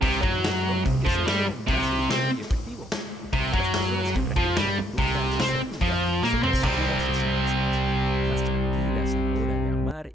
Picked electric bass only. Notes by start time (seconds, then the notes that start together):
0.03 C2
0.23 F#2
0.86 C2
1.07 F2
1.27 G2
1.49 muted picked electric bass stroke
1.68 C2
2.09 C3
3.33 C2
3.54 F#2
4.16 C2
4.36 F2
4.58 G2
4.79 muted picked electric bass stroke
4.98 C2
5.40 C3
5.81 F2
6.23 A#2
6.43 C3
6.63 C2